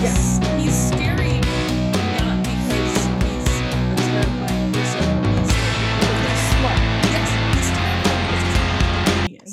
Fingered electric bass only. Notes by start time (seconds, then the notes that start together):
Already playing: B1
0.16 B1
0.41 B1
0.67 B1
0.92 B1
1.18 B1
1.43 B1
1.69 B1
1.94 F#2
2.19 B1
2.45 B1
2.70 B1
2.96 B1
3.21 B1
3.47 B1
3.72 B1
3.98 B2
4.49 B1
4.74 B2
5.00 D#2
5.26 G#1
5.50 A1
5.76 A1
6.02 A1
6.27 A1
6.52 A1
6.77 A1
7.03 A1
7.29 A1
7.53 F1
7.79 F1
8.05 F1
8.30 F1
8.55 F1
8.80 F1
9.07 F1